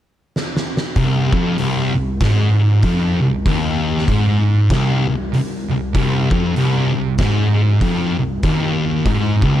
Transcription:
0.36 snare medium
0.56 snare medium
0.77 snare medium
0.96 1.32 C2 loud
0.96 kick medium
0.96 open hi-hat soft
1.33 1.58 F2 loud
1.33 kick loud
1.58 1.94 C2 loud
1.58 open hi-hat medium
1.95 2.16 C2 medium
2.20 2.83 G#2 loud
2.20 kick loud
2.20 snare loud
2.20 open hi-hat medium
2.83 3.19 F2 loud
2.83 kick medium
2.83 open hi-hat medium
3.21 3.41 C2 medium
3.46 4.07 D#2 loud
3.46 kick loud
3.46 open hi-hat medium
3.98 snare soft
4.08 4.70 G#2 loud
4.08 kick loud
4.08 open hi-hat soft
4.70 5.06 C2 loud
4.70 kick loud
4.70 snare loud
4.70 open hi-hat soft
5.08 5.28 C2 medium
5.34 5.63 C2 medium
5.34 open hi-hat soft
5.71 5.90 C2 medium
5.95 6.31 C2 loud
5.95 kick loud
5.95 open hi-hat soft
6.31 6.56 F2 loud
6.31 kick loud
6.56 6.93 C2 loud
6.56 open hi-hat soft
6.94 7.14 C2 medium
7.18 7.81 G#2 loud
7.18 kick loud
7.18 snare loud
7.18 open hi-hat medium
7.81 8.17 F2 medium
7.81 kick loud
7.81 open hi-hat soft
8.19 8.39 C2 medium
8.43 9.06 D#2 loud
8.43 kick loud
8.43 open hi-hat medium
9.06 9.42 G#2 loud
9.06 kick loud
9.06 open hi-hat soft
9.42 9.60 C#2 loud
9.42 kick loud

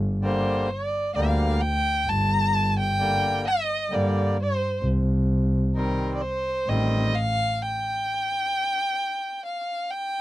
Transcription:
0.00 0.41 G1 loud
0.22 0.68 D3 medium
0.22 0.69 G3 soft
0.22 0.69 A#3 medium
0.22 0.72 C5 medium
0.70 1.14 D5 medium
1.15 1.71 D2 medium
1.15 1.61 D3 medium
1.15 1.62 G3 medium
1.15 1.62 A#3 medium
1.15 1.63 F5 medium
1.61 2.10 G5 loud
2.07 3.18 G1 medium
2.07 2.77 A5 loud
2.79 3.43 G5 loud
2.99 3.45 D3 medium
2.99 3.46 G3 medium
2.99 3.46 A#3 medium
3.48 3.96 D#5 medium
3.90 4.46 G2 medium
3.90 4.37 D3 medium
3.90 4.38 G3 medium
3.90 4.38 A#3 medium
3.90 4.39 D5 medium
4.43 4.83 C5 medium
4.83 5.94 C2 loud
5.75 6.22 D#3 medium
5.75 6.22 G3 medium
5.75 6.23 C4 medium
5.75 6.13 A#4 medium
6.15 6.24 D5 medium
6.22 6.71 C5 medium
6.67 7.23 A1 medium
6.67 7.14 D#3 medium
6.67 7.15 G3 medium
6.67 7.15 C4 medium
6.67 7.16 D#5 medium
7.15 7.64 F5 loud
7.62 9.45 G5 medium
9.45 9.92 F5 medium
9.91 10.20 G5 medium

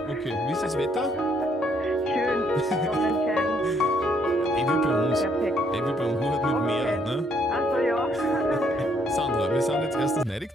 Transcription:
0.00 0.18 F#2 medium
0.00 0.15 D#5 medium
0.08 0.37 F4 soft
0.30 3.68 F#2 medium
0.30 0.59 G#5 medium
0.53 0.81 G#4 medium
0.74 1.03 F#4 medium
0.74 1.03 A#4 medium
0.97 1.25 F#5 medium
1.18 1.47 D#4 medium
1.18 1.47 G#5 medium
1.18 1.47 D#6 medium
1.40 1.69 D#5 medium
1.62 1.91 C#5 medium
1.84 2.12 F#4 medium
2.06 2.35 G#5 medium
2.28 2.56 G#4 medium
2.49 2.78 F#4 medium
2.49 2.78 A#4 medium
2.71 3.00 F#5 medium
2.93 3.22 D#4 medium
2.93 3.22 G#5 medium
2.93 3.22 D#6 medium
3.15 3.44 D#5 medium
3.37 3.66 C#5 medium
3.59 3.88 F#4 medium
3.80 7.19 F#2 medium
3.80 4.09 C#6 medium
4.02 4.31 G#4 medium
4.24 4.53 F4 medium
4.24 4.53 C#5 medium
4.45 4.75 G#5 medium
4.68 4.97 D#4 medium
4.68 4.97 C#6 medium
4.68 4.97 F6 medium
4.90 5.19 G#4 medium
4.90 5.19 D#5 medium
5.12 5.41 D#5 medium
5.34 5.63 F4 medium
5.57 5.85 C#6 medium
5.78 6.07 G#4 medium
6.00 6.28 F4 medium
6.00 6.29 C#5 soft
6.22 6.50 G#5 medium
6.43 6.72 D#4 medium
6.43 6.72 C#6 medium
6.43 6.72 F6 medium
6.65 6.94 G#4 soft
6.65 6.94 D#5 medium
6.87 7.16 D#5 medium
7.09 7.38 F4 soft
7.31 10.23 F#2 medium
7.31 7.60 G#5 medium
7.53 7.82 G#4 medium
7.53 7.82 C#5 medium
7.75 8.04 F4 medium
7.75 8.04 A#4 medium
7.97 8.26 F5 medium
8.19 8.47 D#4 medium
8.19 8.47 G#5 medium
8.19 8.47 D#6 medium
8.40 8.69 G#4 medium
8.40 8.69 D#5 medium
8.62 8.91 C#5 medium
8.84 9.13 F4 medium
9.06 9.35 G#5 medium
9.28 9.57 G#4 medium
9.28 9.57 C#5 medium
9.50 9.79 F4 medium
9.50 9.79 A#4 medium
9.73 10.01 F5 medium
9.94 10.23 D#4 medium
9.94 10.23 G#5 medium
9.94 10.23 D#6 medium
10.16 10.23 G#4 medium
10.16 10.23 D#5 medium

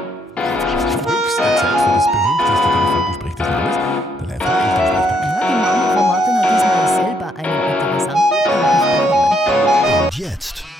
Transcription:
0.37 0.54 C#3 medium
0.37 0.54 G#3 medium
0.37 0.54 B3 loud
0.37 0.55 F4 loud
0.55 0.93 C#3 medium
0.55 0.93 G#3 medium
0.55 0.93 B3 medium
0.55 0.94 F4 medium
1.07 1.43 A#4 loud
1.38 1.55 C#3 medium
1.38 1.55 G#3 medium
1.38 1.55 B3 loud
1.38 1.56 F4 loud
1.38 1.61 D#5 loud
1.56 1.94 C#3 medium
1.56 1.94 G#3 medium
1.56 1.94 B3 medium
1.56 1.95 F4 medium
1.56 1.77 F5 loud
1.76 2.11 G#5 medium
2.09 2.28 A#5 loud
2.26 3.23 B5 loud
2.39 2.56 C#3 medium
2.39 2.57 G#3 medium
2.39 2.57 B3 medium
2.39 2.57 F4 medium
2.57 2.95 C#3 medium
2.57 2.96 G#3 medium
2.57 2.96 B3 medium
2.57 2.96 F4 medium
3.40 3.56 C#3 medium
3.40 3.57 G#3 medium
3.40 3.57 B3 medium
3.40 3.57 F4 loud
3.57 3.96 C#3 medium
3.57 3.96 G#3 medium
3.57 3.96 B3 medium
3.57 3.96 F4 medium
4.41 4.57 F#3 medium
4.41 4.57 C#4 medium
4.41 4.58 E4 medium
4.41 4.58 A#4 loud
4.41 4.76 F#5 medium
4.58 4.96 F#3 medium
4.58 4.97 C#4 medium
4.58 4.97 E4 medium
4.58 4.97 A#4 medium
4.78 4.97 E5 medium
4.95 5.59 F#5 loud
5.42 5.59 F#3 medium
5.42 5.59 C#4 medium
5.42 5.59 E4 loud
5.42 5.60 A#4 medium
5.60 5.98 F#3 medium
5.60 5.98 C#4 medium
5.60 5.98 E4 medium
5.60 5.98 A#4 medium
5.60 5.94 F#5 medium
5.96 6.11 G#5 medium
6.13 7.10 F#5 loud
6.43 6.60 F#3 medium
6.43 6.61 C#4 medium
6.43 6.61 E4 medium
6.43 6.61 A#4 medium
6.61 6.99 F#3 medium
6.61 6.99 C#4 medium
6.61 6.99 E4 medium
6.61 7.00 A#4 medium
7.44 7.61 F#3 medium
7.44 7.62 C#4 medium
7.44 7.62 E4 medium
7.44 7.62 A#4 loud
7.62 8.00 F#3 medium
7.62 8.01 C#4 medium
7.62 8.01 E4 medium
7.62 8.01 A#4 medium
8.15 8.30 G#5 loud
8.31 8.47 D#5 loud
8.45 8.62 C#3 medium
8.45 8.62 G#3 medium
8.45 8.63 B3 medium
8.45 8.63 F4 loud
8.45 8.66 C#5 medium
8.63 9.01 C#3 medium
8.63 9.01 G#3 medium
8.63 9.02 B3 medium
8.63 9.02 F4 medium
8.63 8.83 G#5 loud
8.82 9.01 D#5 loud
8.99 9.17 C#5 loud
9.15 9.34 G#5 loud
9.33 9.51 D#5 loud
9.46 9.63 C#3 medium
9.46 9.63 G#3 medium
9.46 9.63 B3 medium
9.46 9.64 F4 loud
9.46 9.65 C#5 loud
9.64 10.02 C#3 medium
9.64 10.02 G#3 medium
9.64 10.02 B3 medium
9.64 10.03 F4 medium
9.64 9.82 G#5 loud
9.83 10.02 D#5 loud
10.01 10.09 C#5 loud

